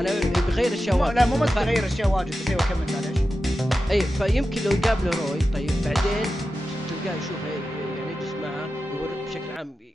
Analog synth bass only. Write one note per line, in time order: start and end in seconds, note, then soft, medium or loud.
0.22 0.31 F1 medium
0.51 0.59 A#1 medium
0.92 1.02 F2 medium
1.20 1.30 A#1 loud
1.34 1.53 A#2 loud
1.63 1.97 C2 medium
2.04 2.14 C2 loud
2.47 2.56 A#1 medium
2.75 2.84 C2 medium
3.16 3.26 G2 loud
3.44 3.54 C2 medium
3.59 3.77 C3 loud
3.87 4.21 C2 medium
4.28 4.38 C2 loud
4.71 4.80 A#1 medium
4.99 5.08 C2 medium
5.69 5.85 F2 medium
5.83 5.92 C2 medium